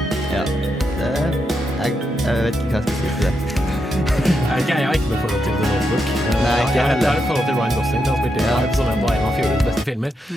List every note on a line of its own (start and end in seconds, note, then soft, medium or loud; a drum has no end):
0.00 6.28 C#3 medium
0.00 0.78 F#3 medium
0.00 0.80 F#3 medium
0.00 6.28 G#3 medium
0.00 0.46 C#4 medium
0.00 0.76 C#4 medium
0.00 0.76 D#4 medium
0.00 0.78 D#4 medium
0.00 0.87 D#4 medium
0.00 0.76 F#4 medium
0.00 0.11 G#4 medium
0.00 0.77 G#4 medium
0.00 0.42 D#5 medium
0.11 0.36 C#2 loud
0.11 0.47 F#4 medium
0.11 1.49 G#4 medium
0.11 snare loud
0.11 closed hi-hat medium
0.11 tambourine medium
0.11 shaker medium
0.28 shaker soft
0.46 0.71 C#2 medium
0.46 0.80 C#4 medium
0.46 0.64 A#4 loud
0.46 closed hi-hat medium
0.63 0.81 B4 loud
0.63 shaker soft
0.79 1.05 C#2 loud
0.79 3.52 B3 medium
0.79 3.53 B3 medium
0.79 2.18 B3 medium
0.79 3.52 C#4 medium
0.79 3.53 E4 medium
0.79 3.53 G#4 medium
0.79 0.96 C#5 loud
0.79 kick loud
0.79 closed hi-hat medium
0.79 shaker medium
0.97 shaker soft
1.15 1.40 C#2 loud
1.15 1.83 E4 medium
1.15 1.33 C#5 medium
1.15 closed hi-hat medium
1.15 shaker soft
1.32 1.50 A#4 loud
1.32 shaker soft
1.49 1.74 C#2 loud
1.49 1.67 F#4 medium
1.49 1.81 B4 loud
1.49 snare loud
1.49 closed hi-hat medium
1.49 tambourine medium
1.49 shaker medium
1.67 2.87 G#4 medium
1.67 shaker medium
1.84 2.09 C#3 loud
1.84 2.52 E4 medium
1.84 1.92 A#4 medium
1.84 closed hi-hat medium
1.84 shaker soft
2.01 3.35 G#4 medium
2.01 shaker soft
2.18 2.43 C#2 loud
2.18 3.21 B3 medium
2.18 closed hi-hat loud
2.18 shaker medium
2.36 shaker soft
2.53 2.77 C#2 loud
2.53 3.63 E4 medium
2.53 closed hi-hat medium
2.53 shaker soft
2.69 shaker soft
2.87 3.12 C#2 loud
2.87 4.25 G#4 medium
2.87 snare loud
2.87 closed hi-hat medium
2.87 tambourine medium
2.87 shaker medium
3.04 shaker soft
3.22 3.47 C#2 medium
3.22 3.63 B3 medium
3.22 kick medium
3.22 closed hi-hat medium
3.39 shaker soft
3.55 3.81 C#2 loud
3.55 6.33 F#3 medium
3.55 6.30 F#3 medium
3.55 5.59 C#4 medium
3.55 5.59 D#4 medium
3.55 6.30 D#4 medium
3.55 5.60 F#4 medium
3.55 5.60 G#4 medium
3.55 kick loud
3.55 closed hi-hat medium
3.55 shaker medium
3.73 shaker soft
3.91 4.16 C#2 loud
3.91 4.59 D#4 medium
3.91 closed hi-hat medium
3.91 shaker soft
4.08 kick medium
4.08 shaker medium
4.25 4.50 C#2 loud
4.25 5.63 G#4 medium
4.25 snare loud
4.25 closed hi-hat medium
4.25 tambourine medium
4.25 shaker medium
4.43 4.57 C#4 medium
4.43 4.57 D#4 medium
4.43 4.57 F#4 medium
4.43 shaker medium
4.60 4.84 C#3 loud
4.60 4.75 C#4 medium
4.60 5.28 D#4 medium
4.60 4.75 D#4 medium
4.60 4.75 F#4 medium
4.60 closed hi-hat medium
4.60 shaker soft
4.77 shaker soft
4.94 5.19 C#2 loud
4.94 5.97 C#4 medium
4.94 kick medium
4.94 closed hi-hat medium
4.94 shaker medium
5.11 5.26 C#4 medium
5.11 5.26 D#4 medium
5.11 5.26 F#4 medium
5.11 shaker soft
5.28 5.54 C#2 medium
5.28 6.39 D#4 medium
5.28 5.64 B4 medium
5.28 5.61 A#5 medium
5.28 closed hi-hat medium
5.28 shaker medium
5.46 shaker soft
5.62 5.88 C#2 loud
5.62 6.29 C#4 medium
5.62 5.85 C#4 loud
5.62 6.32 D#4 medium
5.62 5.85 D#4 medium
5.62 6.32 F#4 medium
5.62 5.85 F#4 loud
5.62 6.30 G#4 medium
5.62 6.32 G#4 medium
5.62 6.35 C#5 medium
5.62 5.84 G#5 medium
5.62 snare medium
5.62 shaker medium
5.80 snare medium
5.80 shaker soft
5.86 6.08 F#5 medium
5.98 6.23 C#2 medium
5.98 6.32 C#4 medium
5.98 snare medium
6.09 6.31 D#5 medium
6.15 snare medium
6.15 shaker medium
6.31 6.57 C#2 loud
6.31 9.05 C#3 medium
6.31 9.86 G#3 medium
6.31 9.05 B3 medium
6.31 6.66 B3 medium
6.31 8.34 C#4 medium
6.31 8.35 E4 medium
6.31 9.05 E4 medium
6.31 8.35 G#4 medium
6.31 7.35 G#4 medium
6.31 8.35 B4 medium
6.31 6.39 C5 medium
6.31 6.67 G#5 loud
6.31 kick loud
6.31 crash loud
6.31 shaker medium
6.40 8.39 C#5 medium
6.49 shaker soft
6.66 6.91 C#2 loud
6.66 9.15 B3 medium
6.66 7.36 F#5 loud
6.66 closed hi-hat medium
6.84 shaker medium
7.01 7.26 C#2 loud
7.01 7.69 E4 medium
7.01 snare loud
7.01 closed hi-hat medium
7.01 tambourine medium
7.01 shaker medium
7.18 shaker medium
7.35 7.60 C#3 loud
7.35 8.04 G#4 medium
7.35 8.42 G#5 loud
7.35 closed hi-hat medium
7.53 shaker soft
7.70 7.95 C#2 loud
7.70 8.38 E4 medium
7.70 closed hi-hat loud
7.70 shaker medium
7.88 shaker soft
8.04 8.29 C#2 loud
8.04 8.73 G#4 medium
8.04 closed hi-hat medium
8.22 shaker soft
8.38 8.64 C#2 loud
8.38 9.06 C#4 medium
8.38 9.08 E4 soft
8.38 9.15 E4 medium
8.38 9.08 G#4 soft
8.38 9.08 B4 soft
8.38 8.46 C5 soft
8.38 9.04 E5 loud
8.38 snare loud
8.38 closed hi-hat medium
8.38 tambourine medium
8.38 shaker medium
8.46 9.08 C#5 medium
8.57 shaker medium
8.73 8.98 C#2 medium
8.73 9.08 G#4 medium
8.73 kick medium
8.73 closed hi-hat medium
8.73 shaker medium
8.91 shaker medium
9.07 9.33 C#2 loud
9.07 9.86 D#3 medium
9.07 9.86 F#3 medium
9.07 9.86 C#4 medium
9.07 9.86 F#4 medium
9.07 9.86 G#4 medium
9.07 9.86 C#5 medium
9.07 9.44 F#5 loud
9.07 kick loud
9.07 closed hi-hat medium
9.07 shaker medium
9.26 shaker soft
9.42 9.67 C#2 loud
9.42 9.86 C#4 medium
9.42 9.75 E5 loud
9.42 closed hi-hat medium
9.60 kick loud
9.60 shaker medium
9.77 9.86 C#2 loud
9.77 9.86 D#4 medium
9.77 9.86 D#5 medium
9.77 snare loud
9.77 closed hi-hat medium
9.77 tambourine medium
9.77 shaker medium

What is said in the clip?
Ja. Det er jeg, jeg vet ikke hva jeg skal si til det. Jeg, jeg har ikke noe forhold til The Notebook. Eh, Nei, jeg, ikke jeg, har, jeg har et forhold til Ryan Gosling, for han spilte i Ja. Drive, som var en av fjorårets beste filmer.